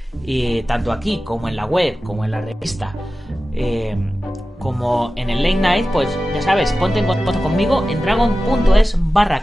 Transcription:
0.13 D2 D3
0.46 D4 G4 B4
0.78 D2 D3
1.10 D4 G4 B4
1.41 D2 D3
1.72 D4 F#4 C5
2.03 A1 A2
2.33 D4 F#4 C5
2.66 G1 G2
2.97 D4 G4 B4
3.28 D2
3.61 D4 G4 B4
3.92 G1 G2
4.24 D4 F#4 C5
4.58 G1 G2
4.90 D4 F#4 C5
5.23 G1 D3 G3 B3 G4 D5
5.41 B3
5.58 D4 A4
5.74 B3
5.91 G3 B4 G5
6.08 B3
6.25 D4
6.41 B3
6.56 A1 A3 C4 F#5
6.72 C4
6.88 D4 E5
7.03 C4
7.19 B1 G3 G4 B4
7.36 B3
7.51 D4 D5
7.66 B3
7.81 E1 G3 B3 G4 B4
7.97 B3
8.14 E4 A4
8.30 G4
8.46 E4 G4 E5
8.63 B3

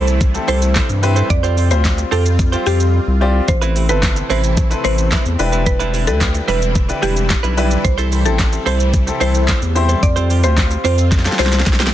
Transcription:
Already playing: C2 C3 E3 G3 A3 C4 E4
0.07 muted clean electric guitar stroke, closed hi-hat, shaker
0.21 kick, closed hi-hat, shaker
0.34 C4 E4 G4 A4, muted clean electric guitar stroke, closed hi-hat, shaker
0.48 C2 C4 E4 A4 C5, open hi-hat, shaker
0.62 muted clean electric guitar stroke, closed hi-hat, shaker
0.75 C4 E4 A4 C5, kick, snare, clap, closed hi-hat, shaker
0.89 G2, muted clean electric guitar stroke, closed hi-hat, shaker
1.02 C4 E4 G4 B4, muted clean electric guitar stroke, open hi-hat, shaker
1.16 C4 E4 A4 C5, closed hi-hat, shaker
1.30 F2 C4 F4 D5, muted clean electric guitar stroke, kick, closed hi-hat, shaker
1.43 C4 F4 G4 C5, closed hi-hat, shaker
1.57 C4 F4 G4 C5, open hi-hat, shaker
1.71 D2 C4 F4 G4 C5, muted clean electric guitar stroke, closed hi-hat, shaker
1.84 muted clean electric guitar stroke, kick, snare, clap, closed hi-hat, shaker
1.98 muted clean electric guitar stroke, closed hi-hat, shaker
2.11 F2 C4 F4 G4 A4 C5, open hi-hat, shaker
2.25 muted clean electric guitar stroke, closed hi-hat, shaker
2.39 muted clean electric guitar stroke, kick, closed hi-hat, shaker
2.52 C4 F4 G4 C5, closed hi-hat, shaker
2.66 F2 C4 F4 G4 C5, open hi-hat, shaker
2.80 muted clean electric guitar stroke, closed hi-hat, shaker
3.07 C2
3.21 C4 F4 G4 D5
3.48 A1 C3 E3 A3 C4 E4 C5, muted clean electric guitar stroke, kick, closed hi-hat, shaker
3.62 A3 C4 E4 B4, closed hi-hat, shaker
3.75 A3 C4 E4 B4, open hi-hat, shaker
3.89 G1 C4 E4 A4 B4, closed hi-hat, shaker
4.03 muted clean electric guitar stroke, kick, snare, clap, closed hi-hat, shaker
4.16 muted clean electric guitar stroke, closed hi-hat, shaker
4.30 A1 A3 C4 E4 B4 C5, open hi-hat, shaker
4.43 muted clean electric guitar stroke, closed hi-hat, shaker
4.57 kick, closed hi-hat, shaker
4.71 C4 E4 A4 B4, muted clean electric guitar stroke, closed hi-hat, shaker
4.84 A1 A3 C4 E4 B4 C5, open hi-hat, shaker
4.98 muted clean electric guitar stroke, closed hi-hat, shaker
5.11 A3 C4 E4 B4, kick, snare, clap, closed hi-hat, shaker
5.25 E2, muted clean electric guitar stroke, closed hi-hat, shaker
5.39 E1 D3 E3 G3 D4 E4 G4 B4, muted clean electric guitar stroke, open hi-hat, shaker
5.52 G3 D4 E4 B4, closed hi-hat, shaker
5.66 B4, kick, closed hi-hat, shaker
5.79 G3 D4 E4 B4, closed hi-hat, shaker
5.93 G3 D4 E4 B4, open hi-hat, shaker
6.07 D2 D4 E4 G4 A4 B4, muted clean electric guitar stroke, shaker
6.21 muted clean electric guitar stroke, kick, snare, clap, closed hi-hat, shaker
6.34 muted clean electric guitar stroke, closed hi-hat, shaker
6.48 E1 G3 D4 E4 B4, open hi-hat, shaker
6.61 muted clean electric guitar stroke, closed hi-hat, shaker
6.75 kick, closed hi-hat, shaker
6.89 D4 E4 G4 B4, muted clean electric guitar stroke, closed hi-hat, shaker
7.02 E1 G3 D4 E4 G4 B4, open hi-hat, shaker
7.16 muted clean electric guitar stroke, closed hi-hat, shaker
7.30 muted clean electric guitar stroke, kick, snare, clap, closed hi-hat, shaker
7.43 B1 G3 D4 E4 B4, closed hi-hat, shaker
7.57 G3 D4 E4 G4 B4, open hi-hat, shaker
7.71 muted clean electric guitar stroke, closed hi-hat, shaker
7.84 C2 C3 A3 C5, muted clean electric guitar stroke, kick, closed hi-hat, shaker
7.98 C4 E4 A4 C5, closed hi-hat, shaker
8.11 C4 E4 A4 C5, open hi-hat, shaker
8.25 A1 C4 E4 G4 A4, muted clean electric guitar stroke, closed hi-hat, shaker
8.39 muted clean electric guitar stroke, kick, snare, clap, closed hi-hat, shaker
8.52 muted clean electric guitar stroke, closed hi-hat, shaker
8.66 C2 C4 E4 A4 C5, open hi-hat, shaker
8.80 muted clean electric guitar stroke, closed hi-hat, shaker
8.94 kick, closed hi-hat, shaker
9.07 C4 E4 G4 A4, muted clean electric guitar stroke, closed hi-hat, shaker
9.20 C2 C4 E4 A4 C5, open hi-hat, shaker
9.34 muted clean electric guitar stroke, closed hi-hat, shaker
9.48 C4 E4 A4 C5, kick, snare, clap, closed hi-hat, shaker
9.62 E2, muted clean electric guitar stroke, closed hi-hat, shaker
9.75 C4 E4 G4 C5, muted clean electric guitar stroke, open hi-hat, shaker
9.89 C4 E4 A4 C5, closed hi-hat, shaker
10.02 F2 C4 F4 D5, muted clean electric guitar stroke, kick, closed hi-hat, shaker
10.16 C4 F4 G4 C5, closed hi-hat, shaker
10.29 C4 F4 G4 C5, open hi-hat, shaker
10.43 D2 C4 F4 G4 C5, muted clean electric guitar stroke, closed hi-hat, shaker
10.57 muted clean electric guitar stroke, kick, snare, clap, closed hi-hat, shaker
10.71 muted clean electric guitar stroke, closed hi-hat, shaker
10.84 F2 C4 F4 G4 C5, open hi-hat, shaker
10.98 muted clean electric guitar stroke, closed hi-hat, shaker
11.12 kick, snare, closed hi-hat, shaker
11.19 snare
11.25 C4 F4 G4 A4, muted clean electric guitar stroke, snare, closed hi-hat, shaker
11.32 snare
11.39 C2 C4 F4 G4 C5, snare, open hi-hat, shaker
11.46 snare
11.52 muted clean electric guitar stroke, snare, closed hi-hat, shaker
11.60 snare
11.66 B1, muted clean electric guitar stroke, kick, snare, closed hi-hat, shaker
11.73 snare
11.80 C4 F4 G4 C5, snare, closed hi-hat, shaker
11.87 snare

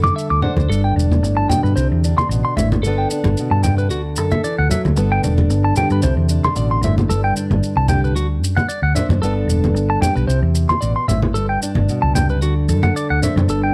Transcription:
Already playing: F#2 D3 G3 D4 A4
0.04 D6, high conga, maracas
0.16 E5, maracas
0.30 D2 D6
0.42 D4 C5 F#5, low conga
0.56 D2, high conga, maracas
0.70 G1 G2 A4, maracas
0.84 G5
0.96 E1 D4, maracas
1.12 high conga, maracas
1.23 G1 A2, maracas
1.37 A5
1.49 B2 G5, high conga, low conga, maracas
1.63 G2 B4, maracas
1.76 C2 C3 C5, maracas
1.92 E2
2.04 D4, maracas
2.18 C6, high conga, maracas
2.29 A1 B2, maracas
2.45 C6
2.57 G#1 A2 E5, low conga, maracas
2.72 high conga, maracas
2.83 G1 D3 B3 A4, muted steel-string acoustic guitar stroke, maracas
2.87 D4 A4
2.98 G5
3.10 D4, maracas
3.24 G1, high conga, maracas
3.37 B2, maracas
3.51 G2 A5
3.63 C3 G5, high conga, low conga, maracas
3.78 B4, maracas
3.90 D2 D3 F#4, maracas
4.16 F#2 A4, maracas
4.31 E5, high conga, maracas
4.44 E3 D5, maracas
4.58 D2 F#5
4.70 F#3 E5, low conga, maracas
4.85 D2, high conga, maracas
4.96 G1 G2 D3 B3 A4, muted clean electric guitar stroke, muted steel-string acoustic guitar stroke, maracas
5.12 G5
5.23 E1 D4, low conga, maracas
5.37 high conga, maracas
5.50 G1, maracas
5.64 A5
5.76 D3 G4 G5, low conga, maracas
5.90 G2 B4, maracas
6.02 C2 C3 C5, low conga, maracas
6.17 E2
6.29 D4, maracas
6.44 C6, high conga, maracas
6.55 A1 B2 D5, maracas
6.71 C6
6.81 G1 A2 E5, low conga, maracas
6.98 high conga, maracas
7.09 G1 G2 A4, maracas
7.24 G5
7.36 D4, maracas
7.50 G1, high conga, maracas
7.63 maracas
7.76 C2 A5
7.88 D3 G4 G5, high conga, low conga, maracas
8.04 B4, maracas
8.15 D2 F#4, muted steel-string acoustic guitar stroke, maracas
8.42 F#2, maracas
8.57 F#5, high conga, maracas
8.69 D5, maracas
8.82 D2 F#5
8.95 D4 C5 E5, low conga, maracas
9.09 F#2, high conga, maracas
9.21 G1 G2 D3 B3 D4 A4, maracas
9.47 E1 D4, maracas
9.64 high conga, maracas
9.74 G1, maracas
9.90 A5
10.02 G4 G5, high conga, low conga, maracas
10.16 B1 B4, maracas
10.27 C2 C3 C5, maracas
10.42 E2
10.55 muted steel-string acoustic guitar stroke, maracas
10.69 C6, high conga, maracas
10.81 A1 B2 D5, maracas
10.96 C6
11.08 G#1 A2 E5, low conga, maracas
11.22 high conga
11.34 G1 G2 A4, maracas
11.49 G5
11.62 D4, maracas
11.75 G1, high conga
11.89 B2, maracas
12.02 C#2 A5
12.15 C3 G5, high conga, low conga, maracas
12.29 B4, maracas
12.42 D2 D3 F#4, maracas
12.69 F#2 A4, maracas
12.83 F#5, high conga, maracas
12.96 D5, maracas
13.10 D2 F#5
13.22 D4 C5 E5, low conga, maracas
13.36 F#2, high conga, maracas
13.48 G1 G2 A4, maracas
13.63 G5

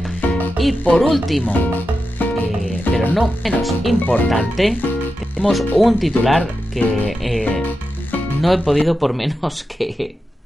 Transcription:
Already playing: F2
0.23 F2 C#4 F4 A#4, bombo low, bombo rim, cowbell, high conga, low timbale, short guiro
0.40 bombo rim, short guiro
0.57 A#1, bombo low, bombo rim, cowbell, long guiro
0.89 C#4 F4 A#4, bombo rim, cowbell, high conga, short guiro
1.06 F2, bombo rim, low conga, short guiro
1.22 F2, bombo rim, cowbell, long guiro
1.55 F2 C#4 F4 A#4, bombo low, bombo rim, cowbell, high conga, low conga, low timbale, short guiro
1.72 bombo rim, short guiro
1.89 A#1, bombo low, bombo rim, cowbell, long guiro
2.20 C#4 F4 A#4, bombo rim, cowbell, high conga, short guiro
2.38 F2, bombo rim, short guiro
2.54 F2, bombo rim, cowbell, long guiro
2.70 high conga
2.86 F2 C#4 F4 A#4, bombo low, bombo rim, cowbell, high conga, low timbale, short guiro
3.03 bombo rim, short guiro
3.20 A#1, bombo low, bombo rim, cowbell, long guiro
3.52 C#4 F4 A#4, bombo rim, cowbell, high conga, high timbale, short guiro
3.69 F2, bombo rim, low conga, high timbale, short guiro
3.86 F2, bombo rim, cowbell, low timbale, long guiro
4.02 C#5
4.08 D#5
4.18 F2 C#4 F4 A#4 F5, bombo low, bombo rim, cowbell, high conga, low conga, low timbale, short guiro
4.35 A#5, bombo rim, low timbale, short guiro
4.51 A#1, high timbale, long guiro
4.83 C#2 C#4 F4 A#4, high conga, high timbale, short guiro
5.01 high timbale, short guiro
5.17 C#2, high timbale, long guiro
5.49 A#1 C#4 F4 A#4, high conga, high timbale, short guiro
5.67 high timbale, short guiro
5.83 F1, high timbale, long guiro
6.15 A1 C4 F4 A4, high conga, high timbale, short guiro
6.33 high timbale, short guiro
6.49 A1, high timbale, long guiro
6.81 F1 C4 F4 A4, high conga, high timbale, short guiro
6.98 high timbale, short guiro
7.15 A#1, high timbale, long guiro
7.47 C#2 C#4 F4 A#4, high conga, high timbale, short guiro
7.64 high timbale, short guiro
7.81 C#2, high timbale, long guiro
7.97 high conga
8.13 A#1 C#4 F4 C#5, high conga, high timbale, short guiro
8.30 high timbale, short guiro
8.46 F1, high timbale, long guiro

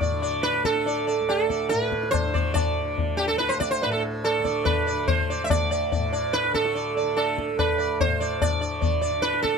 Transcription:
Already playing: D2 A2 D3
0.01 D5, tabla tin, tabla ge
0.11 D3
0.22 D5, tabla na
0.43 B4, tabla te
0.54 tabla te
0.65 D3 A4, tabla ke
0.76 tabla te
0.86 D5, tabla tin
1.07 D5, tabla na
1.20 D2
1.29 A4, tabla na
1.50 D5, tabla ke
1.69 A2 B4, tabla te
1.82 tabla te
1.92 tabla ke
2.03 tabla te
2.11 C5, tabla na, tabla ge
2.26 D3
2.34 D5, tabla ge
2.54 D5, tabla na, tabla ge
2.79 D3
2.98 tabla tin, tabla ge
3.17 G4, tabla na
3.28 A4
3.32 D2
3.38 B4, tabla te
3.49 C5, tabla te
3.60 D5, tabla ke
3.71 C5, tabla te
3.82 A2 B4, tabla tin
3.92 A4
4.24 A4, tabla na
4.39 D3
4.44 D5, tabla ke
4.65 B4, tabla na, tabla ge
4.87 D5
4.92 D3
5.08 C5, tabla tin, tabla ge
5.30 D5
5.44 D2 E5
5.50 D5, tabla na, tabla ge
5.71 D5
5.92 D5, tabla tin, tabla ge
5.97 A2
6.13 D5, tabla na
6.33 B4, tabla te
6.44 tabla te
6.50 D3
6.54 A4, tabla ke
6.65 tabla te
6.75 D5, tabla tin
6.97 D5
7.03 D3
7.17 A4, tabla na
7.38 tabla ke
7.55 D2
7.59 B4, tabla na, tabla ge
7.78 D5
8.00 C5, tabla tin, tabla ge
8.06 A2
8.20 D5
8.42 D5, tabla na, tabla ge
8.59 D3 D5
8.81 D5, tabla tin, tabla ge
9.02 D5
9.10 D3
9.22 B4, tabla te
9.34 tabla te
9.42 A4, tabla ke

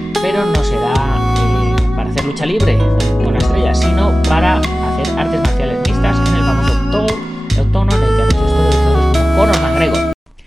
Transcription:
Already playing: C#2 E3 G#3 B3 D#4 F#4
0.15 G#4, closed hi-hat
0.55 G#1, kick, closed hi-hat
0.94 A1 E3 A3 B3 F#4, kick, closed hi-hat
0.98 C4 F#4
1.05 C#4
1.36 closed hi-hat
1.78 kick, closed hi-hat
2.18 muted fingered electric bass stroke, cross-stick, closed hi-hat
2.60 G#1 E4 C#5, closed hi-hat
2.80 D#4 B4
3.00 B3 G#4, closed hi-hat
3.20 A3 F#4
3.38 C#2 E3 G#3 B3 D#5, kick, closed hi-hat
3.43 F#4
3.82 E4, closed hi-hat
4.24 D#4, closed hi-hat
4.63 F#4, cross-stick, closed hi-hat
4.98 F#4
5.05 E4, closed hi-hat
5.45 G#1 B3, kick, closed hi-hat
5.83 A1 E3 A3 B3, kick, closed hi-hat
5.88 C#4 F#4
6.26 closed hi-hat
6.68 kick, closed hi-hat
7.08 muted fingered electric bass stroke, cross-stick, closed hi-hat
7.50 G#1, closed hi-hat
7.91 A4, closed hi-hat
8.29 C#2 E3 B3 C#4 D#5, kick, closed hi-hat
8.33 G#4
8.72 closed hi-hat
8.94 F#4
9.14 E4, closed hi-hat
9.53 clap, closed hi-hat
9.95 closed hi-hat

